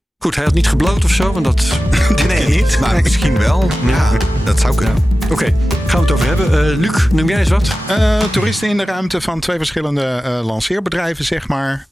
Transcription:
0.46 A1 A3, kick, low conga
0.61 muted conga
0.85 A1, djembe slap, high conga
0.97 kick, muted conga
1.10 high conga
1.22 G1 A3, djembe slap, djembe tone
1.35 A3, muted conga
1.46 A1, kick, low conga
1.61 C4
1.72 E3 D5, clap, mid tom, muted conga, djembe tone, djembe bass, low conga
1.86 A1 G4, kick, high conga
1.97 A3 D5, kick
2.22 A1, clap, mid tom, muted conga, high conga
2.36 A3
2.46 A1 A3, kick, djembe tone, low conga
2.61 C5, muted conga, low conga
2.72 C5
2.86 A1, djembe slap, high conga
2.97 kick, muted conga
3.10 high conga
3.22 G1 A3 C5, djembe slap, high conga, djembe tone
3.36 A3, kick, muted conga
3.47 A1, kick, high conga
3.61 C4, djembe slap, low conga
3.72 E3, clap, muted conga
3.86 A1 G4 A4
3.97 A3, kick, mid tom
4.22 A1, clap, muted conga, high conga, djembe bass
4.36 A3, mid tom
4.47 A1 C3 G3 A3 E4, kick, low conga, shaker
4.61 muted conga
4.72 shaker
4.86 A1, djembe slap, high conga, shaker
4.97 kick, muted conga, shaker
5.11 high conga
5.21 G1 A3, djembe slap, djembe tone, shaker
5.36 A3, muted conga, shaker
5.47 A1, kick, low conga, shaker
5.61 C4
5.71 E3 D5, clap, mid tom, muted conga, djembe tone, djembe bass, low conga, shaker
5.86 A1 G4, kick, high conga, shaker
5.97 A3 D5, kick, shaker
6.22 A1, clap, mid tom, muted conga, high conga, shaker
6.36 A3, shaker
6.47 kick, low conga
6.61 muted conga, low conga
6.85 high conga
6.97 kick, muted conga
7.11 high conga
7.22 high conga
7.36 kick, muted conga
7.47 kick, high conga
7.61 mid tom, low conga
7.72 clap, muted conga
7.97 kick, mid tom
8.22 clap, muted conga, high conga
8.36 mid tom

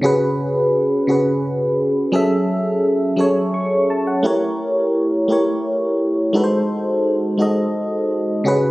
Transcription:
0.01 C#3 C#4 F#4 G#4
0.06 B4
1.07 C#3 C#4 F#4 G#4
1.11 B4
2.12 F#3 C#4 G#4 A4 E5
3.16 F#3 C#4 G#4 A4
3.20 C#5
3.54 C#6
3.90 A5
4.07 F#5
4.23 A3 E4 G4 A#4
4.27 C#5
5.28 A3 E4 G4 A#4
5.32 C#5
6.33 G#3 D#4 F#4 A4
6.37 B4
6.44 C5
7.38 G#3 D#4 F#4 A4
7.42 D#5
8.44 C#3 C#4 F#4 G#4
8.48 B4

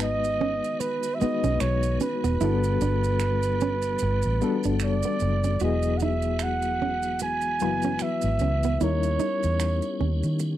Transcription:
Already playing: G#1 D#3 G#3 B3 D#4 F#4 B4
0.00 D#5, finger snap, maracas
0.24 maracas
0.41 C#4
0.64 maracas
0.80 B4, muted nylon-string guitar stroke, maracas
1.03 maracas
1.15 E5
1.20 G#3 B3 D#4 F#4 D#5, muted fingered electric bass stroke, maracas
1.24 B4
1.44 B1 C#4, maracas
1.60 B1 C#5, finger snap, muted nylon-string guitar stroke, maracas
1.83 maracas
2.00 C#4 B4, maracas
2.24 E1 B3, maracas
2.41 G1 D3 G3 B3 D4 E4 F#4 A4, maracas
2.64 maracas
2.81 G1 D4, maracas
3.04 maracas
3.20 finger snap, maracas
3.43 maracas
3.61 C#4, maracas
3.82 maracas
3.99 G1, maracas
4.03 muted nylon-string guitar stroke
4.22 A1, maracas
4.41 G3 B3 D4 F#4 A4, maracas
4.63 G1 D4, maracas
4.80 F#1 D5, finger snap, maracas
5.03 B3, maracas
5.20 F#1, muted nylon-string guitar stroke, maracas
5.44 C#4, maracas
5.60 E1 E3 F#3 G#3 B3 F#4 D#5, maracas
5.64 E4 G#4
5.82 maracas
5.97 F#5, maracas
6.02 D#4 E5
6.22 maracas
6.39 F#5, finger snap, maracas
6.62 maracas
6.82 C#4
7.03 maracas
7.19 G#5, muted nylon-string guitar stroke, maracas
7.41 maracas
7.60 F#1 F#3 B3 E4 F#4 B4, maracas
7.82 C#4, maracas
7.99 E5, finger snap, muted nylon-string guitar stroke, maracas
8.21 G#1, maracas
8.39 C#2 C#4, maracas
8.63 B3, maracas
8.81 D#2 G3 C#4 D#4 E4 G4 A#4 C#5, maracas
9.03 maracas
9.19 D#4, maracas
9.43 E2, maracas
9.60 finger snap, maracas
9.82 maracas
10.01 D#2 C#4
10.23 D#3, maracas
10.39 muted nylon-string guitar stroke, maracas

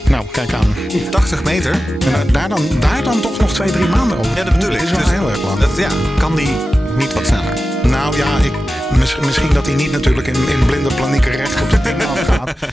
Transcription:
Already playing: G#4 F5
0.07 D#2, kick, shaker
0.21 shaker
0.34 open hi-hat, high woodblock, shaker
0.49 A#1, shaker
0.62 kick, snare, shaker
0.75 D#2 F#3 C#4 D#4 F4 A#4, shaker
0.90 open hi-hat, shaker
1.04 shaker
1.18 D#2, kick, shaker
1.32 shaker
1.45 F#3 C#4 D#4 F4 A#4, open hi-hat, shaker
1.60 D#2, shaker
1.74 snare, shaker
1.87 F#3 C#4 D#4 F4 A#4, shaker
2.00 C#2 G#3 C4 C#4 F4 C5, snare, open hi-hat, shaker
2.15 mid tom, shaker
2.29 C#2 D#4 D#5, kick, shaker
2.43 shaker
2.57 open hi-hat, high woodblock, shaker
2.71 G#1, shaker
2.84 G#4, kick, snare, shaker
2.98 C#2 G#3 C4 C#4 F4 C5, shaker
3.12 open hi-hat, shaker
3.27 shaker
3.39 C#2 G#3 C4 C#4 F4 G#4 C5, kick, cowbell, shaker
3.55 shaker
3.68 D#4, open hi-hat, shaker
3.82 C#2, high woodblock, shaker
3.95 kick, snare, cowbell, shaker
4.10 high woodblock, shaker
4.23 F#1 F4, open hi-hat, shaker
4.38 shaker
4.51 F#1, kick, shaker
4.65 shaker
4.79 open hi-hat, high woodblock, shaker
4.93 C#2, shaker
5.06 G#4, kick, snare, shaker
5.20 F#1 F#3 A#3 C#4 F4 A#4, shaker
5.34 open hi-hat, shaker
5.49 shaker
5.56 A#4
5.62 F#1 G#4, kick, cowbell, shaker
5.76 shaker
5.90 F#3 A#3 C#4 F4 G#4 A#4, open hi-hat, shaker
6.04 F#1, shaker
6.18 kick, snare, cowbell, shaker
6.32 F#3 A#3 C#4 F4 A#4, shaker
6.45 G#1 G#3 C4 D#4 F#4 A#4, open hi-hat, shaker
6.60 shaker
6.67 F4
6.73 G#1 D#4, kick, shaker
6.88 shaker
7.01 open hi-hat, high woodblock, shaker
7.15 D#2, shaker
7.29 F4, kick, snare, shaker
7.43 G#1 F#3 G#3 C4 D#4 A#4, shaker
7.57 open hi-hat, shaker
7.71 shaker
7.84 G#1 G#3 C4 D#4 F#4 G#4 A#4, kick, cowbell, shaker
7.99 shaker
8.12 G#4, open hi-hat, shaker
8.26 G#1, high woodblock, shaker
8.39 kick, snare, cowbell, shaker
8.54 high woodblock, shaker
8.68 D#2 F#4, open hi-hat, shaker
8.82 shaker
8.96 D#2 A#4, kick, shaker
9.10 shaker
9.23 open hi-hat, high woodblock, shaker
9.37 A#1, cowbell, shaker
9.51 G#4, kick, snare, shaker
9.64 D#2 F#3 C#4 D#4 F4 A#4, shaker
9.79 open hi-hat, shaker
9.93 shaker
10.06 D#2, kick, cowbell, shaker
10.21 shaker
10.34 F#3 C#4 D#4 F4 G#4 A#4, open hi-hat, shaker
10.49 D#2, shaker
10.62 kick, snare, cowbell, high woodblock, shaker
10.76 F#3 C#4 D#4 F4 A#4, shaker
10.89 C#2 G#3 C4 C#4 F4 F#4 C5, open hi-hat, shaker
11.04 shaker
11.18 C#2 D#4 D#5, kick, shaker
11.32 shaker
11.46 open hi-hat, high woodblock, shaker
11.60 G#1, shaker
11.73 F4, kick, snare, shaker
11.87 C#2 G#3 C4 C#4 F4 C5, shaker
12.01 open hi-hat, shaker
12.15 shaker
12.28 C#2 G#3 C4 C#4 F4 G#4 C5, kick, cowbell, shaker

